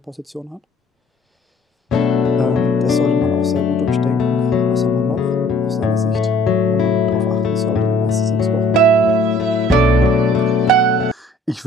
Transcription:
1.91 steel-string acoustic guitar B2 F#3 A3 D4 A4
2.25 steel-string acoustic guitar A3
2.56 steel-string acoustic guitar F#3
2.89 steel-string acoustic guitar D4
3.21 steel-string acoustic guitar F#2
3.56 steel-string acoustic guitar A3
3.88 steel-string acoustic guitar B2
4.20 steel-string acoustic guitar A3
4.52 steel-string acoustic guitar F#3
5.17 steel-string acoustic guitar C#3
5.50 steel-string acoustic guitar B2
5.82 steel-string acoustic guitar A2
6.15 steel-string acoustic guitar A3
6.47 steel-string acoustic guitar F#3
6.79 steel-string acoustic guitar E4
7.12 steel-string acoustic guitar A2
7.45 steel-string acoustic guitar A3
7.76 steel-string acoustic guitar A2
8.09 steel-string acoustic guitar A3
8.39 steel-string acoustic guitar F#3
8.74 steel-string acoustic guitar E4, resonator guitar played with a steel bar E5
9.06 steel-string acoustic guitar A2
9.40 steel-string acoustic guitar A3
9.70 upright bass B1, steel-string acoustic guitar B2 F#3 A3 D4 A4, resonator guitar played with a steel bar D5
10.02 steel-string acoustic guitar F#3
10.35 steel-string acoustic guitar A3
10.68 steel-string acoustic guitar A4, resonator guitar played with a steel bar F#5
11.00 steel-string acoustic guitar A3

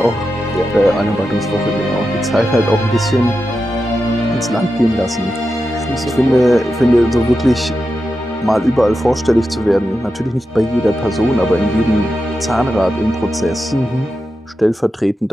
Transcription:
Already playing: double bass section G1, cello section G2, viola section F3 D4, violin section G#4 A#4 C6
0.12 double bass section F1, cello section F2, viola section G#3 D#4, violin section G#4 C5
0.16 violin section C5
0.66 viola section G#3
0.86 violin section D5
0.97 violin section C5
1.06 violin section A#4
1.14 violin section C5
1.21 double bass section G1, cello section G2, viola section C4 D#4, violin section G4 C5 D#5
1.77 violin section F4
2.33 double bass section G#1, cello section G#2, viola section F4, violin section F4 C5 G#5
2.91 violin section A#5
3.22 violin section G#5
3.51 double bass section A#1, cello section A#2, viola section A#3 D4, violin section D5 G5
3.84 violin section F5
4.18 violin section D#5
4.51 violin section F5
4.83 cello section D#2, double bass section D#2, viola section A#3 D#4, violin section G4 A#4 F5
6.23 violin section D#5
10.48 cello section D#2, double bass section D#2, viola section A#3 D#4, violin section G4 A#4 D#5

